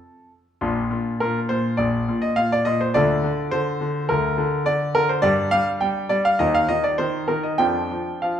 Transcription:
Already playing: A4
0.61 A#1 A#2 D4 F4
0.91 A#2
1.20 A#2 A#4
1.49 A#2 C5
1.77 A#1 A#2 D5
2.08 A#2
2.22 D#5
2.36 A#2 F5
2.52 D5
2.65 A#2 D#5
2.81 C5
2.94 D2 D3 D4 F4 D5
3.24 D3
3.51 D3 C5
3.81 D3
4.09 D2 D3 A#4
4.38 D3
4.66 D3 D5
4.95 D3 A#4
5.09 C5
5.22 G2 G3 D4 G4 D5
5.51 G3 F5
5.81 G3 G5
6.09 G3 D5
6.25 F5
6.39 D#2 D#3 D#4 G4 D#5
6.54 F5
6.69 D#3 D#5
6.84 D5
6.98 D#3 C5
7.28 D#3 A#4
7.43 D#5
7.58 F2 F3 D4 F4 G5
7.92 F3
8.22 F3 F5

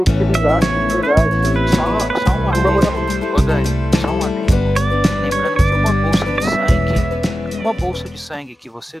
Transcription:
0.06 A1 A2 E3 A3 B3 C#4 E4, kick, closed hi-hat
0.34 A3 B3 C#4 E4 E5, closed hi-hat
0.49 A3 B3 C#4 E4
0.61 A2 E3 A3 B3 C#4 E4 C#5, snare, closed hi-hat
0.89 A3 B3 C#4 E4, closed hi-hat
1.03 A3 B3 C#4 E4 C#5
1.17 A1, kick, closed hi-hat
1.31 A3 B3 C#4 E4
1.43 A3 B3 C#4 E4, closed hi-hat
1.56 B4
1.71 A2 E3 A3 B3 C#4 E4, snare, closed hi-hat
1.86 A3 B3 C#4 E4
1.99 A3 B3 C#4 E4, closed hi-hat
2.10 B4
2.25 C2 C3 E3 G3 A3 E4 A4, kick, closed hi-hat
2.53 G3 A3 E4 C5, closed hi-hat
2.57 A4
2.67 G3 A3 E4 A4
2.81 C3 E3 G3 A3 E4 A4, snare, closed hi-hat
2.95 G3 A3 E4 A4
3.07 G3 A3 E4 A4, closed hi-hat
3.21 G3 A3 E4 A4
3.37 C2, kick, closed hi-hat
3.49 G3 A3 E4 A4
3.64 G3 A3 E4 A4, closed hi-hat
3.92 C3 E3 G3 A3 E4 A4, snare, closed hi-hat
4.08 G3 A3 E4 A4
4.21 G3 A3 E4 A4, closed hi-hat
4.48 G1 G3 B3 D4, kick, closed hi-hat
4.52 B4
4.75 G3 B3 D4 B4 D5, closed hi-hat
4.90 B3 D4 B4
5.04 G3 B3 D4 B4, snare, closed hi-hat
5.31 G3 B3 D4 B4 C#5, closed hi-hat
5.45 B3 D4 B4
5.56 G1 D5, kick, closed hi-hat
5.72 B3 D4 B4
5.86 G3 B3 D4 B4, closed hi-hat
6.12 G3 B3 D4 B4, snare, closed hi-hat
6.26 B3 D4 B4
6.38 G3 B3 D4 B4 E5, closed hi-hat
6.68 E1 E2 E3 G#3 B3 C#4 B4, kick, closed hi-hat
6.95 G#3 B3 C#4 B4, kick, closed hi-hat
7.11 G#3 B3 C#4 B4
7.23 E2 E3 G#3 B3 C#4 B4, snare, closed hi-hat
7.51 G#3 B3 C#4 B4, closed hi-hat
7.62 B3 B4 D5
7.66 G#3 C#4
7.78 E1, kick, closed hi-hat
7.93 G#3 B3 C#4 B4
8.06 G#3 B3 C#4 B4, closed hi-hat
8.31 E2 E3 G#3 B3 C#4 B4, snare, closed hi-hat
8.46 G#3 B3 C#4 B4
8.59 G#3 B3 C#4 B4, closed hi-hat

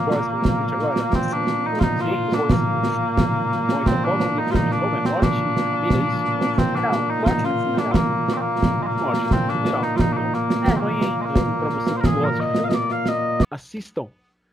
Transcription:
Already playing: A#2 A#3
0.11 snare
0.45 concert bass drum, snare
0.79 snare
0.96 snare
1.13 C4, concert bass drum, snare
1.30 D4, snare
1.47 snare
1.67 D#4
1.79 D#4 F4, concert bass drum, snare
1.98 F4, snare
2.32 D4, snare
2.50 A#3, concert bass drum, snare
2.84 snare
3.18 concert bass drum, snare
3.52 snare
3.69 snare
3.86 C4, concert bass drum, snare
4.04 D4
4.20 snare
4.38 D#4
4.51 F4, concert bass drum, snare
4.55 D#4
4.71 D4, snare
5.05 C4, snare
5.22 D4, concert bass drum, snare
5.57 snare
5.90 concert bass drum, snare
6.25 snare
6.41 snare
6.58 C4, concert bass drum, snare
6.75 D4, snare
6.92 snare
7.10 D#4
7.24 D#4 F4, concert bass drum, snare
7.43 F4, snare
7.77 D4, snare
7.91 F4, concert bass drum, snare
7.96 A#3
8.29 snare
8.33 C4 D4
8.41 A#3
8.63 concert bass drum, snare
8.82 G#3
8.86 A#3
8.97 snare
9.14 snare
9.31 C4, concert bass drum, snare
9.48 D4, snare
9.65 snare
9.82 D#4, snare
9.96 F4, concert bass drum, snare
10.00 D#4
10.13 D4
10.17 D#4
10.34 A#3, snare
10.50 snare
10.68 concert bass drum, snare
10.76 A#3 C4
11.01 snare
11.21 G#3
11.25 A#3
11.36 concert bass drum, snare
11.70 snare
11.87 snare
11.96 A#4 C5
12.04 G#4, concert bass drum, snare
12.24 A#4
12.40 D#5
12.55 snare
12.64 F5
12.68 D#5, snare
12.74 D5
12.89 F5, snare
13.06 D#5, snare
13.40 concert bass drum, snare

